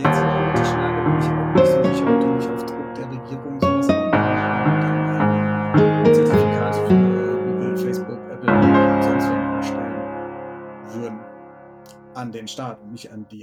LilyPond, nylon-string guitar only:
\new Staff \with { instrumentName = "Nylon-string guitar" } { \time 4/4 \key des \major \tempo 4 = 54 r4. <c' c''>16 <des' des''>8 r4 r16 <des' des''>16 <ees' ees''>16~ | <ees' ees''>16 r4 r16 <aes aes'>16 <bes bes'>16 <aes aes'>8 <ges ges'>4 r8 | des'1 | }